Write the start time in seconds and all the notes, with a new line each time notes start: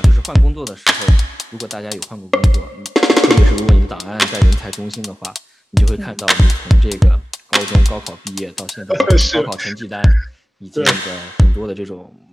0.04 kick, closed hi-hat
0.25 closed hi-hat
0.36 kick
0.67 closed hi-hat
0.88 clap, closed hi-hat
0.95 closed hi-hat
1.02 closed hi-hat
1.08 kick
1.19 closed hi-hat
1.40 closed hi-hat
1.60 closed hi-hat
1.71 closed hi-hat
1.92 closed hi-hat
2.02 closed hi-hat
2.33 cross-stick
2.44 kick, closed hi-hat
2.54 closed hi-hat
2.86 closed hi-hat
2.96 snare
3.03 snare
3.10 snare
3.17 snare, closed hi-hat
3.24 snare
3.31 snare
3.37 kick, closed hi-hat
3.58 closed hi-hat
3.69 kick
4.00 closed hi-hat
4.21 clap, closed hi-hat
4.28 closed hi-hat
4.35 closed hi-hat
4.42 kick
4.52 closed hi-hat
4.73 closed hi-hat
4.94 closed hi-hat
5.04 closed hi-hat
5.25 closed hi-hat
5.36 closed hi-hat
5.77 kick, closed hi-hat
5.88 closed hi-hat
6.19 closed hi-hat
6.29 clap, closed hi-hat
6.40 kick
6.50 closed hi-hat
6.71 kick, closed hi-hat
6.92 closed hi-hat
7.02 kick
7.33 closed hi-hat
7.54 clap, closed hi-hat
7.61 closed hi-hat
7.68 closed hi-hat
7.75 kick
7.86 closed hi-hat
8.06 closed hi-hat
8.27 closed hi-hat
8.37 closed hi-hat
8.58 closed hi-hat
8.69 closed hi-hat
9.00 cross-stick
9.10 kick, closed hi-hat
9.21 closed hi-hat
9.52 closed hi-hat
10.04 kick
10.88 clap
11.40 kick